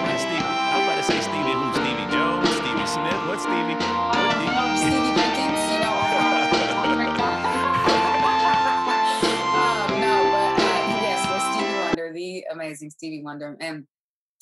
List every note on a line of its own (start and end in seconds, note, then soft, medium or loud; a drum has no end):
0.00 0.70 C2 medium
0.00 0.74 C3 medium
0.00 0.73 G3 medium
0.00 0.40 C4 medium
0.00 0.74 C4 medium
0.00 0.73 E4 medium
0.00 0.72 G4 medium
0.06 1.09 E4 medium
0.06 0.40 E5 medium
0.06 kick medium
0.38 1.42 C4 medium
0.38 1.71 G5 loud
0.38 kick loud
0.38 open hi-hat soft
0.74 1.76 G3 medium
0.74 1.08 C4 soft
0.74 1.08 E4 soft
0.74 1.08 G4 medium
1.08 1.40 G2 loud
1.08 1.42 G3 medium
1.08 1.43 C4 soft
1.08 1.77 E4 medium
1.08 1.42 E4 medium
1.08 1.41 G4 medium
1.08 snare loud
1.08 open hi-hat medium
1.42 1.74 C2 loud
1.42 1.77 C4 medium
1.42 1.75 C4 soft
1.42 1.75 E4 soft
1.42 1.76 G4 medium
1.73 2.08 D2 medium
1.73 2.09 D3 medium
1.73 3.46 D3 medium
1.73 2.09 F3 loud
1.73 2.09 A#3 medium
1.73 2.09 D4 medium
1.73 2.08 A#4 medium
1.73 kick medium
1.73 open hi-hat soft
2.09 3.42 D2 loud
2.09 2.40 A#3 soft
2.09 2.41 D4 medium
2.09 2.77 F4 medium
2.09 2.42 A#4 medium
2.41 3.44 F3 medium
2.41 3.44 A#3 medium
2.41 3.45 D4 medium
2.41 3.12 D4 medium
2.41 3.43 A#4 medium
2.41 snare loud
2.41 open hi-hat medium
2.77 3.80 F4 medium
2.77 kick medium
3.11 4.14 D4 medium
3.11 kick loud
3.11 open hi-hat medium
3.44 3.79 A#3 soft
3.44 4.48 A#3 medium
3.44 3.80 D4 soft
3.44 3.79 A#4 medium
3.79 4.11 F2 medium
3.79 4.13 F3 medium
3.79 4.13 A#3 medium
3.79 4.13 D4 medium
3.79 4.48 F4 medium
3.79 4.12 A#4 medium
3.79 snare medium
4.13 4.45 C2 medium
4.13 4.45 A#3 soft
4.13 4.47 D4 soft
4.13 4.48 D4 medium
4.13 4.47 A#4 medium
4.13 4.32 D5 loud
4.13 mid tom medium
4.30 4.46 E5 medium
4.30 floor tom medium
4.46 4.79 D#2 medium
4.46 4.80 D#3 medium
4.46 4.81 G3 medium
4.46 4.81 A#3 medium
4.46 4.80 D#4 medium
4.46 4.78 A#4 medium
4.46 5.18 G5 loud
4.46 kick medium
4.46 open hi-hat medium
4.50 6.18 D#3 medium
4.80 6.13 D#2 loud
4.80 5.14 A#3 soft
4.80 5.15 D#4 medium
4.80 5.48 G4 medium
4.80 5.14 A#4 medium
5.15 6.16 G3 medium
5.15 6.17 A#3 medium
5.15 5.83 D#4 medium
5.15 6.16 D#4 medium
5.15 6.15 A#4 medium
5.15 5.34 A5 loud
5.15 snare loud
5.15 open hi-hat medium
5.33 5.48 G5 medium
5.49 6.50 G4 medium
5.49 5.86 D#5 loud
5.49 kick medium
5.68 snare soft
5.83 6.84 D#4 medium
5.83 7.15 G5 loud
5.83 kick loud
5.83 open hi-hat soft
6.16 7.19 A#3 medium
6.16 6.50 A#3 soft
6.16 6.51 D#4 soft
6.16 6.50 A#4 medium
6.51 6.83 A#1 medium
6.51 6.84 G3 medium
6.51 6.85 A#3 medium
6.51 6.84 D#4 medium
6.51 7.19 G4 medium
6.51 6.82 A#4 medium
6.51 snare loud
6.51 open hi-hat medium
6.84 7.17 D#2 loud
6.84 7.18 A#3 medium
6.84 7.18 D#4 medium
6.84 7.19 D#4 medium
6.84 7.18 A#4 medium
7.18 7.50 F2 loud
7.18 8.88 F2 medium
7.18 7.52 F3 medium
7.18 7.52 C4 medium
7.18 7.53 F4 loud
7.18 7.51 A4 medium
7.18 kick loud
7.18 open hi-hat medium
7.52 8.84 F2 loud
7.52 7.85 C4 medium
7.52 8.18 F4 medium
7.52 7.85 F4 medium
7.52 7.86 A4 medium
7.84 8.87 F3 medium
7.84 8.53 C4 medium
7.84 8.88 C4 medium
7.84 8.87 F4 medium
7.84 8.84 A5 loud
7.84 snare loud
7.84 open hi-hat soft
7.89 8.85 A4 medium
8.19 9.18 F4 medium
8.19 kick medium
8.38 snare soft
8.53 9.53 C4 medium
8.53 kick medium
8.53 open hi-hat soft
8.86 9.89 A3 medium
8.86 9.20 C4 soft
8.86 9.20 F4 soft
8.86 9.21 A4 medium
8.86 9.19 A5 medium
9.20 9.53 C2 medium
9.20 9.55 F3 medium
9.20 9.55 C4 medium
9.20 9.88 F4 medium
9.20 9.55 F4 medium
9.20 9.52 A4 medium
9.20 9.86 C6 medium
9.20 snare medium
9.20 open hi-hat medium
9.53 9.86 D2 medium
9.53 10.55 C4 medium
9.53 9.87 C4 soft
9.53 9.88 F4 medium
9.53 9.88 A4 medium
9.87 10.21 C2 medium
9.87 10.22 C3 medium
9.87 11.58 C3 medium
9.87 10.22 G3 medium
9.87 10.23 C4 medium
9.87 10.23 E4 medium
9.87 10.20 G4 medium
9.87 10.54 A5 medium
9.87 kick loud
9.87 open hi-hat medium
10.21 11.54 C2 medium
10.21 10.56 C4 soft
10.21 10.89 E4 medium
10.21 10.57 E4 medium
10.21 10.56 G4 medium
10.56 11.58 G3 medium
10.56 11.22 C4 medium
10.56 11.59 C4 medium
10.56 11.59 E4 medium
10.56 11.57 G4 medium
10.56 10.78 E5 loud
10.56 snare loud
10.56 open hi-hat medium
10.76 11.61 G5 loud
10.90 11.91 E4 medium
10.90 kick medium
11.23 11.95 C4 medium
11.23 kick loud
11.23 open hi-hat medium
11.58 11.95 G3 medium
11.58 11.91 C4 soft
11.58 11.92 E4 soft
11.58 11.92 G4 soft
11.58 11.95 E5 medium
11.91 11.95 G3 medium